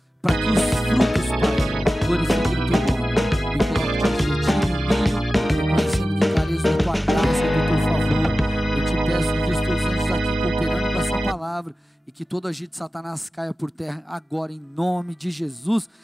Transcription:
0.29 fingered electric bass G#1, upright piano G#2, tonewheel organ G#3 B3 D#4 G#4 B4 D#5, kick, closed hi-hat
0.56 upright piano B3 D#4 G#4 D#5, snare, closed hi-hat
0.68 fingered electric bass A#1, tonewheel organ A#4 B4, closed hi-hat
0.72 kick
0.99 upright piano B3 D#4 G#4 D#5, tonewheel organ C#4 D#4 A4, snare, closed hi-hat
1.14 fingered electric bass B1, upright piano B2, tonewheel organ A3 C#4 D#4 G#4, kick, closed hi-hat
1.42 upright piano A3 D#4 G#4 C#5, snare, closed hi-hat
1.57 fingered electric bass G1, tonewheel organ B4, kick, closed hi-hat
1.85 upright piano A3 D#4 G#4 D#5, tonewheel organ B3 E4 G#4, kick, snare, closed hi-hat
2.01 fingered electric bass G#1, upright piano G#2, kick, closed hi-hat
2.30 upright piano G#3 B3 E4 B4, snare, closed hi-hat
2.44 fingered electric bass B1, tonewheel organ G4, kick, closed hi-hat
2.71 tonewheel organ G#3 B3 E4 G#4, upright piano G#3 B3 E4 G4, snare, closed hi-hat
2.87 fingered electric bass A#1, kick, closed hi-hat
3.16 upright piano G#3 B3 E4 A#4, snare, closed hi-hat
3.32 fingered electric bass G#1, kick, closed hi-hat
3.59 upright piano G#3 B3 E4 G#4, kick, snare, closed hi-hat
3.74 fingered electric bass A#1, upright piano A#2, tonewheel organ G#3 C4 D4 F4 G#4 D5, kick, closed hi-hat
4.03 upright piano G#3 D4 F4 A#4, snare, closed hi-hat
4.19 fingered electric bass D2, tonewheel organ A#4, kick, closed hi-hat
4.47 upright piano G#3 D4 F4 G4, tonewheel organ D4 F4 G#4, snare, closed hi-hat
4.62 fingered electric bass C2, kick, closed hi-hat
4.90 upright piano G#3 D4 F4 A#4, snare, closed hi-hat
5.05 fingered electric bass A#1, kick, closed hi-hat
5.34 upright piano G#3 D4 F4 A#4, tonewheel organ A#3 D#4 G4, kick, snare, closed hi-hat
5.49 fingered electric bass D#2, upright piano D#3, tonewheel organ G3 A#3 D#4, kick, closed hi-hat
5.77 upright piano G3 A#3 D#4 A#4, snare, closed hi-hat
5.93 fingered electric bass G2, kick, closed hi-hat
6.21 upright piano G3 A#3 D#4 A#4, snare, closed hi-hat
6.36 fingered electric bass D#2, kick, snare
6.64 upright piano G3 A#3 D#4 A#4, snare
6.79 fingered electric bass G1, kick, snare
6.94 snare
7.08 upright piano G3 A#3 D#4 G4, snare
7.16 snare
7.22 fingered electric bass G#1, upright piano G#1 G#3 B3 D#4, tonewheel organ G#3 B3 D#4 B4, kick, crash
7.26 upright piano B4
8.11 mid tom
8.24 floor tom
8.39 kick

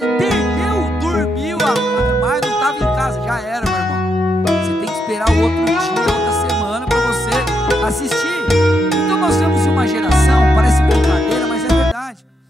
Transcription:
Already playing: cello B3, nylon-string guitar D#4, bouzouki A#4
0.28 upright bass D#2, nylon-string guitar G#3, bouzouki G#4
0.72 nylon-string guitar D#4
1.13 nylon-string guitar G#3, cello G#3
1.56 nylon-string guitar D#4, bouzouki B4
1.67 bouzouki A#4
1.76 bouzouki B4
1.98 upright bass B1, nylon-string guitar B3
2.42 bouzouki G#4
2.81 upright bass B1, nylon-string guitar F#4 B4 D#5
3.63 upright bass F#2, nylon-string guitar F#3, bouzouki F#4
4.44 bouzouki E4, nylon-string guitar F#4 B4 D#5
4.87 bouzouki D#4
5.26 upright bass E2, nylon-string guitar E3, bouzouki E4
5.67 bouzouki F#4
5.96 bouzouki A#4
6.06 upright bass E2, nylon-string guitar E4 G#4 B4, bouzouki G#4
6.49 bouzouki G#4
6.87 upright bass B1, nylon-string guitar B2, bouzouki A#4
7.32 bouzouki F#4 G#4
7.47 bouzouki G#4
7.68 nylon-string guitar B3 E4 G#4, bouzouki B4
8.11 bouzouki A#4
8.46 upright bass F#2, nylon-string guitar F#3, cello D#4
8.50 bouzouki A#4
8.92 bouzouki G#4
9.28 upright bass F#2, nylon-string guitar F#4 G#4 A#4
10.09 upright bass C#2, nylon-string guitar C#3, bouzouki F#4
10.88 bouzouki E4, nylon-string guitar F#4 G#4 A#4
10.94 bouzouki D#4
11.04 bouzouki E4
11.31 bouzouki D#4
11.69 upright bass B1, nylon-string guitar B3, cello C#4, bouzouki E4

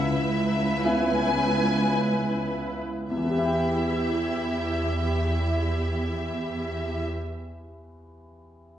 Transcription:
Already playing: grand piano C#2, cello section C#2, viola section E4 B4, violin section E5
0.84 grand piano B3 E4 E5, violin section G#5
3.10 grand piano E2, cello section E2, viola section E4 G4, violin section E5
3.17 grand piano E3
3.24 grand piano B3
3.31 grand piano G4
3.38 grand piano E5
3.44 grand piano G5

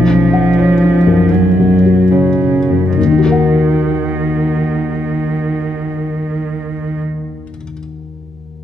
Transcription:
Already playing: felt piano B1, cello F3
0.09 felt piano C#4
0.33 felt piano F#5
0.59 felt piano C#5
0.84 felt piano C#4
1.07 felt piano F#2
1.31 cello F#3, felt piano C#4
1.59 felt piano F#2
1.86 felt piano F#4
2.12 cello C#3, felt piano C#5
2.41 felt piano C#4
2.71 felt piano F#2
2.96 felt piano D#2, cello D#3
3.04 felt piano D#3
3.11 felt piano D#4
3.18 felt piano F#4
3.26 felt piano A#4
3.32 felt piano F#5

